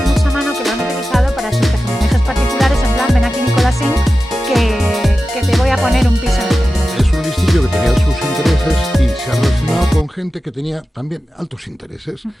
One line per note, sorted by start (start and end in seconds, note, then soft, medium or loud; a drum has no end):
0.00 2.43 F4 medium
0.00 1.12 A4 medium
0.00 0.61 D#5 loud
0.00 1.84 D#5 medium
0.00 1.12 F5 medium
0.00 1.14 A5 medium
0.00 1.12 D#6 medium
0.06 0.14 A1 loud
0.06 closed hi-hat soft
0.06 tambourine medium
0.06 shaker medium
0.16 kick loud
0.16 closed hi-hat medium
0.16 tambourine medium
0.16 shaker medium
0.30 closed hi-hat medium
0.30 tambourine soft
0.30 shaker soft
0.41 open hi-hat loud
0.54 closed hi-hat soft
0.54 tambourine medium
0.54 shaker medium
0.65 snare loud
0.65 closed hi-hat medium
0.65 tambourine medium
0.65 shaker medium
0.79 0.96 F3 medium
0.79 0.96 F4 medium
0.79 0.96 A4 medium
0.79 0.96 C5 medium
0.79 0.96 D#5 medium
0.79 0.96 F5 medium
0.79 closed hi-hat medium
0.79 tambourine soft
0.79 shaker soft
0.90 open hi-hat loud
1.03 closed hi-hat soft
1.03 tambourine medium
1.03 shaker medium
1.14 1.24 A#1 loud
1.14 5.83 G#4 medium
1.14 6.95 A#4 medium
1.14 1.23 C#5 medium
1.14 5.00 G#5 medium
1.14 5.00 C#6 medium
1.14 kick loud
1.14 closed hi-hat medium
1.14 tambourine medium
1.14 shaker medium
1.28 1.34 C#5 medium
1.28 closed hi-hat medium
1.28 tambourine soft
1.28 shaker soft
1.38 1.49 F5 medium
1.38 open hi-hat loud
1.43 5.70 C#5 medium
1.52 1.96 A#2 medium
1.52 1.59 D#5 medium
1.52 tambourine medium
1.52 shaker medium
1.63 kick loud
1.63 snare loud
1.63 closed hi-hat medium
1.63 shaker medium
1.68 6.99 A#5 medium
1.76 closed hi-hat medium
1.76 tambourine soft
1.76 shaker soft
1.87 2.00 A#3 medium
1.87 2.00 F4 medium
1.87 2.00 G#4 medium
1.87 2.00 A#4 medium
1.87 2.00 C#5 medium
1.87 2.00 F5 medium
1.87 open hi-hat loud
2.01 2.09 C#2 loud
2.01 closed hi-hat soft
2.01 tambourine medium
2.01 shaker medium
2.11 kick loud
2.11 closed hi-hat medium
2.11 shaker medium
2.25 closed hi-hat medium
2.25 tambourine soft
2.25 shaker soft
2.36 2.46 A#1 loud
2.36 2.58 A#3 medium
2.36 2.58 F4 medium
2.36 2.58 G#4 medium
2.36 2.58 A#4 medium
2.36 2.58 C#5 medium
2.36 2.58 G#5 loud
2.36 open hi-hat loud
2.50 closed hi-hat soft
2.50 tambourine medium
2.50 shaker medium
2.60 2.72 A#3 medium
2.60 2.72 F4 medium
2.60 2.72 G#4 medium
2.60 2.72 A#4 medium
2.60 2.72 C#5 medium
2.60 2.72 A#5 loud
2.60 kick loud
2.60 snare loud
2.60 closed hi-hat medium
2.60 tambourine medium
2.60 shaker medium
2.74 2.86 F1 medium
2.74 3.80 A#3 medium
2.74 3.80 F4 medium
2.74 3.80 G#4 medium
2.74 3.80 A#4 medium
2.74 3.80 C#5 medium
2.74 3.80 D#5 medium
2.74 closed hi-hat medium
2.74 tambourine soft
2.74 shaker soft
2.85 2.95 G#1 medium
2.85 open hi-hat loud
2.97 tambourine medium
2.97 shaker medium
3.09 3.19 A#1 loud
3.09 3.25 C#5 medium
3.09 kick loud
3.09 closed hi-hat medium
3.09 tambourine medium
3.09 shaker medium
3.23 closed hi-hat medium
3.23 tambourine soft
3.23 shaker soft
3.34 3.42 C#5 medium
3.34 open hi-hat loud
3.47 3.91 A#2 medium
3.47 3.54 C#5 medium
3.47 tambourine medium
3.47 shaker medium
3.58 kick loud
3.58 snare loud
3.58 closed hi-hat medium
3.58 tambourine medium
3.58 shaker medium
3.72 closed hi-hat medium
3.72 tambourine soft
3.72 shaker soft
3.82 3.95 A#3 medium
3.82 3.95 F4 medium
3.82 3.95 G#4 medium
3.82 3.95 A#4 medium
3.82 3.95 C#5 medium
3.82 3.95 F5 medium
3.82 open hi-hat loud
3.96 4.04 C#2 loud
3.96 closed hi-hat soft
3.96 tambourine medium
3.96 shaker medium
4.06 kick loud
4.06 closed hi-hat medium
4.06 tambourine medium
4.06 shaker medium
4.20 closed hi-hat medium
4.20 tambourine soft
4.20 shaker soft
4.31 4.53 A#3 medium
4.31 4.53 F4 medium
4.31 4.53 G#4 medium
4.31 4.53 A#4 medium
4.31 4.53 C#5 medium
4.31 4.53 G#5 loud
4.31 open hi-hat loud
4.44 closed hi-hat soft
4.44 tambourine medium
4.44 shaker medium
4.55 4.67 A#3 medium
4.55 4.67 F4 medium
4.55 4.67 G#4 medium
4.55 4.67 A#4 medium
4.55 4.67 C#5 medium
4.55 4.67 A#5 loud
4.55 kick loud
4.55 snare loud
4.55 closed hi-hat medium
4.55 tambourine medium
4.55 shaker medium
4.69 5.03 A#3 medium
4.69 5.03 F4 medium
4.69 5.03 G#4 medium
4.69 5.03 A#4 medium
4.69 5.03 C#5 medium
4.69 5.03 D#5 medium
4.69 closed hi-hat medium
4.69 tambourine soft
4.69 shaker soft
4.80 4.90 F2 medium
4.80 open hi-hat loud
4.94 tambourine medium
4.94 shaker medium
5.04 5.15 F#1 loud
5.04 6.99 A#4 medium
5.04 5.13 C#5 medium
5.04 6.97 F6 medium
5.04 6.97 F#6 medium
5.04 kick loud
5.04 closed hi-hat medium
5.04 tambourine medium
5.04 shaker medium
5.18 5.25 C#5 medium
5.18 closed hi-hat medium
5.18 tambourine soft
5.18 shaker soft
5.29 5.39 F5 medium
5.29 open hi-hat loud
5.42 5.86 F#2 medium
5.42 tambourine medium
5.42 shaker medium
5.53 kick loud
5.53 snare loud
5.53 closed hi-hat medium
5.53 tambourine medium
5.53 shaker medium
5.66 closed hi-hat medium
5.66 tambourine soft
5.66 shaker soft
5.77 5.90 F#3 medium
5.77 5.90 F4 medium
5.77 5.90 F#4 medium
5.77 5.90 A#4 medium
5.77 5.90 C#5 medium
5.77 5.93 D#5 medium
5.77 5.90 F5 medium
5.77 open hi-hat loud
5.91 5.99 A#1 loud
5.91 closed hi-hat soft
5.91 tambourine medium
5.91 shaker medium
6.02 kick loud
6.02 closed hi-hat medium
6.02 tambourine medium
6.02 shaker medium
6.15 closed hi-hat medium
6.15 tambourine soft
6.15 shaker soft
6.26 6.37 F#1 loud
6.26 6.48 F#3 medium
6.26 6.48 F4 medium
6.26 6.48 F#4 medium
6.26 6.48 A#4 medium
6.26 6.48 C#5 medium
6.26 6.48 F#5 medium
6.26 open hi-hat loud
6.40 closed hi-hat soft
6.40 tambourine medium
6.40 shaker medium
6.50 6.62 F#3 medium
6.50 6.62 F#4 medium
6.50 6.66 A#4 loud
6.50 6.62 A#4 medium
6.50 6.62 C#5 medium
6.50 6.62 G#5 loud
6.50 kick loud
6.50 snare loud
6.50 closed hi-hat medium
6.50 tambourine medium
6.50 shaker medium
6.64 6.72 C#2 medium
6.64 6.98 F#3 medium
6.64 6.98 F4 medium
6.64 6.98 F#4 medium
6.64 6.98 A#4 medium
6.64 6.98 C#5 medium
6.64 6.98 D#5 medium
6.64 closed hi-hat medium
6.64 tambourine soft
6.64 shaker soft
6.75 6.85 C#2 medium
6.75 open hi-hat loud
6.88 tambourine medium
6.88 shaker medium
6.99 7.10 F1 loud
6.99 9.56 F4 medium
6.99 8.93 A4 medium
6.99 8.93 F5 medium
6.99 8.93 D#6 medium
6.99 kick loud
6.99 closed hi-hat medium
6.99 tambourine medium
6.99 shaker medium
7.13 7.20 D#5 medium
7.13 closed hi-hat medium
7.13 tambourine soft
7.13 shaker soft
7.24 7.32 D#5 medium
7.24 10.02 D#5 medium
7.24 open hi-hat loud
7.37 7.81 F2 medium
7.37 tambourine medium
7.37 shaker medium
7.48 kick loud
7.48 snare loud
7.48 closed hi-hat medium
7.48 tambourine medium
7.48 shaker medium
7.57 8.94 A5 medium
7.62 closed hi-hat medium
7.62 tambourine soft
7.62 shaker soft
7.72 7.85 F3 medium
7.72 7.85 F4 medium
7.72 7.85 A4 medium
7.72 7.85 C5 medium
7.72 7.85 D#5 medium
7.72 8.41 D#5 loud
7.72 7.85 F5 medium
7.72 open hi-hat loud
7.86 7.94 A1 loud
7.86 closed hi-hat soft
7.86 tambourine medium
7.86 shaker medium
7.97 kick loud
7.97 closed hi-hat medium
7.97 tambourine medium
7.97 shaker medium
8.11 closed hi-hat medium
8.11 tambourine soft
8.11 shaker soft
8.21 8.43 F3 medium
8.21 8.43 F4 medium
8.21 8.43 A4 medium
8.21 8.43 C5 medium
8.21 8.43 D#5 medium
8.21 8.43 A5 loud
8.21 open hi-hat loud
8.35 closed hi-hat soft
8.35 tambourine medium
8.35 shaker medium
8.45 8.57 F3 medium
8.45 8.57 F4 medium
8.45 8.57 A4 medium
8.45 8.57 C5 medium
8.45 8.57 D#5 medium
8.45 8.57 F5 medium
8.45 kick loud
8.45 snare loud
8.45 closed hi-hat medium
8.45 tambourine medium
8.45 shaker medium
8.58 8.93 F3 medium
8.58 8.93 F4 medium
8.58 8.93 A4 medium
8.58 8.93 C5 medium
8.58 8.93 D#5 medium
8.58 8.93 F5 medium
8.58 closed hi-hat soft
8.58 tambourine soft
8.58 shaker soft
8.70 8.80 C2 medium
8.70 open hi-hat loud
8.84 tambourine medium
8.84 shaker medium
8.94 9.05 A#1 loud
8.94 10.02 G#4 loud
8.94 10.02 A#4 medium
8.94 9.03 C#5 medium
8.94 10.02 G#5 medium
8.94 10.02 C#6 medium
8.94 kick loud
8.94 closed hi-hat medium
8.94 tambourine medium
8.94 shaker medium
9.08 9.15 C#5 medium
9.08 10.02 C#5 medium
9.08 closed hi-hat medium
9.08 tambourine soft
9.08 shaker soft
9.19 9.30 F5 medium
9.19 open hi-hat loud
9.32 9.76 A#2 medium
9.32 9.39 D#5 medium
9.32 tambourine medium
9.32 shaker medium
9.43 9.52 D#5 medium
9.43 kick loud
9.43 snare loud
9.43 closed hi-hat medium
9.43 tambourine medium
9.43 shaker medium
9.51 10.02 A#5 medium
9.56 closed hi-hat medium
9.56 tambourine soft
9.56 shaker soft
9.68 9.80 A#3 medium
9.68 9.80 F4 medium
9.68 9.80 G#4 medium
9.68 9.80 A#4 medium
9.68 9.80 C#5 medium
9.68 9.80 F5 medium
9.68 open hi-hat loud
9.81 9.89 C#2 loud
9.81 closed hi-hat soft
9.81 tambourine medium
9.81 shaker medium
9.92 kick loud
9.92 closed hi-hat medium
9.92 tambourine medium
9.92 shaker medium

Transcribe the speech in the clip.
y mucha mano que lo han utilizado para sus tejemanejes particulares en plan ven aquí Nicolásín que, que te voy a poner un piso en el centro Es un listillo que tenía sus intereses y se ha relacionado con gente que tenía también altos intereses.